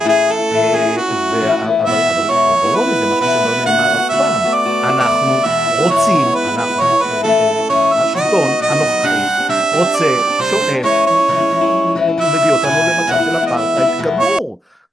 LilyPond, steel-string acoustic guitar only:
\new Staff \with { instrumentName = "Steel-string acoustic guitar" } { \time 4/4 \key e \major \tempo 4 = 134 <a, e a cis' e'>8 <e a cis' e'>16 <a cis' e'>16 <a, e a cis' e'>8 <e a cis' e'>16 <a cis' e'>8 <a cis' e'>8 <a cis' e'>16 <a, e a cis' e'>16 <a cis' e'>16 <e a cis' e'>8 | <e, b, e gis b e'>8 <e gis b e'>16 <e gis b e'>16 <e, b, e gis b e'>8 <e gis b e'>16 <e gis b e'>8 <e gis b e'>8 <e gis b e'>16 <e, b, e gis b e'>8 <e gis b e'>8 | <d a b fis'>8 <d a b fis'>16 <a b fis'>16 <d a b fis'>8 <d a b fis'>16 <a b fis'>8 <a b fis'>8 <a b fis'>16 <d a b fis'>8 <d a b fis'>8 | <e, b, e gis b e'>8 <e gis b e'>16 <e gis b e'>16 <e, b, e gis b e'>8 <e gis b e'>16 <e gis b e'>8 <e gis b e'>8 <e gis b e'>16 <e, b, e gis b e'>16 <e gis b e'>16 <e gis b e'>8 |
<a, e a cis' e'>8 <e a cis' e'>16 <a cis' e'>16 <a, e a cis' e'>8 <e a cis' e'>16 <a cis' e'>16 <b, fis b dis' fis'>16 <b dis' fis'>8 <b dis' fis'>16 <b, fis b dis' fis'>16 <b dis' fis'>16 <fis b dis' fis'>8 | <c g c' d' g'>8 <g c' d' g'>16 <c' d' g'>16 <c g c' d' g'>16 <c' d' g'>16 <g c' d' g'>16 <c' d' g'>8. <g c' d' g'>16 <c' d' g'>16 <c g c' d' g'>8 <g c' d' g'>16 <c' d' g'>16 | <cis e gis cis' e'>8 <e gis e'>16 <gis cis' e'>16 <cis e gis cis' e'>16 <gis cis' e'>16 <e gis cis' e'>16 <gis cis' e'>8. <e gis cis' e'>16 <gis cis' e'>16 <cis e gis cis' e'>8 <e gis cis' e'>16 <gis cis' e'>16 | <e, b, e gis b e'>8 <e gis b e'>16 <e gis b e'>16 <e, b, e gis b e'>16 <e gis b e'>16 <e gis b e'>16 <e gis b e'>8. <e gis b e'>16 <e gis b e'>16 <e, b, e gis b e'>8 <e gis b e'>8 | }